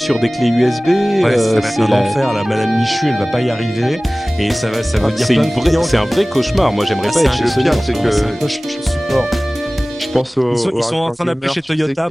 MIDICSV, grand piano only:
0, 0, Header, 1, 2, 480
1, 0, Start_track
1, 0, Tempo, 458716
1, 883, Time_signature, 7, 3, 24, 8
1, 10689, End_track
2, 0, Start_track
2, 0, Title_t, "Grand piano"
2, 0, Program_c, 0, 0
2, 164, Note_on_c, 0, 63, 75
2, 329, Note_off_c, 0, 63, 0
2, 404, Note_on_c, 0, 65, 71
2, 569, Note_off_c, 0, 65, 0
2, 645, Note_on_c, 0, 63, 81
2, 810, Note_off_c, 0, 63, 0
2, 881, Note_on_c, 0, 65, 93
2, 1212, Note_off_c, 0, 65, 0
2, 1366, Note_on_c, 0, 65, 81
2, 1530, Note_off_c, 0, 65, 0
2, 1608, Note_on_c, 0, 62, 77
2, 1772, Note_off_c, 0, 62, 0
2, 1838, Note_on_c, 0, 62, 85
2, 2005, Note_off_c, 0, 62, 0
2, 2078, Note_on_c, 0, 63, 70
2, 2245, Note_off_c, 0, 63, 0
2, 2317, Note_on_c, 0, 62, 78
2, 2484, Note_off_c, 0, 62, 0
2, 2567, Note_on_c, 0, 67, 92
2, 2896, Note_off_c, 0, 67, 0
2, 3039, Note_on_c, 0, 65, 81
2, 3205, Note_off_c, 0, 65, 0
2, 3281, Note_on_c, 0, 63, 75
2, 3446, Note_off_c, 0, 63, 0
2, 3516, Note_on_c, 0, 63, 82
2, 3683, Note_off_c, 0, 63, 0
2, 3755, Note_on_c, 0, 65, 74
2, 3923, Note_off_c, 0, 65, 0
2, 4002, Note_on_c, 0, 63, 80
2, 4167, Note_off_c, 0, 63, 0
2, 4236, Note_on_c, 0, 65, 87
2, 4568, Note_off_c, 0, 65, 0
2, 4720, Note_on_c, 0, 65, 82
2, 4886, Note_off_c, 0, 65, 0
2, 4961, Note_on_c, 0, 63, 75
2, 5126, Note_off_c, 0, 63, 0
2, 5201, Note_on_c, 0, 63, 79
2, 5366, Note_off_c, 0, 63, 0
2, 5437, Note_on_c, 0, 65, 71
2, 5603, Note_off_c, 0, 65, 0
2, 5679, Note_on_c, 0, 63, 75
2, 5844, Note_off_c, 0, 63, 0
2, 5921, Note_on_c, 0, 65, 91
2, 6251, Note_off_c, 0, 65, 0
2, 6395, Note_on_c, 0, 65, 87
2, 6562, Note_off_c, 0, 65, 0
2, 6641, Note_on_c, 0, 63, 80
2, 6806, Note_off_c, 0, 63, 0
2, 6875, Note_on_c, 0, 63, 82
2, 7042, Note_off_c, 0, 63, 0
2, 7117, Note_on_c, 0, 65, 70
2, 7283, Note_off_c, 0, 65, 0
2, 7358, Note_on_c, 0, 63, 82
2, 7524, Note_off_c, 0, 63, 0
2, 7598, Note_on_c, 0, 65, 94
2, 7929, Note_off_c, 0, 65, 0
2, 8073, Note_on_c, 0, 65, 82
2, 8240, Note_off_c, 0, 65, 0
2, 8306, Note_on_c, 0, 62, 85
2, 8476, Note_off_c, 0, 62, 0
2, 8540, Note_on_c, 0, 62, 85
2, 8712, Note_off_c, 0, 62, 0
2, 8792, Note_on_c, 0, 63, 77
2, 8960, Note_off_c, 0, 63, 0
2, 9036, Note_on_c, 0, 62, 85
2, 9202, Note_off_c, 0, 62, 0
2, 9274, Note_on_c, 0, 65, 93
2, 9606, Note_off_c, 0, 65, 0
2, 9751, Note_on_c, 0, 65, 85
2, 9919, Note_off_c, 0, 65, 0
2, 9989, Note_on_c, 0, 62, 80
2, 10158, Note_off_c, 0, 62, 0
2, 10232, Note_on_c, 0, 62, 81
2, 10400, Note_off_c, 0, 62, 0
2, 10474, Note_on_c, 0, 63, 76
2, 10641, Note_off_c, 0, 63, 0
2, 10689, End_track
0, 0, End_of_file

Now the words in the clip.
sur des clés USB Ouais, euh, ça va être c'est un la- enfer. Là, Madame Michu, elle va pas y arriver. Et ça va, ça veut Ah, dire c'est un vrai cauchemar. Moi, j'aimerais Ah, pas c'est être chez le Sony. Ah, c'est un cauchemar de support. Je pense au, Ils sont, au ils sont en train d'appeler gamer, chez Toyota a-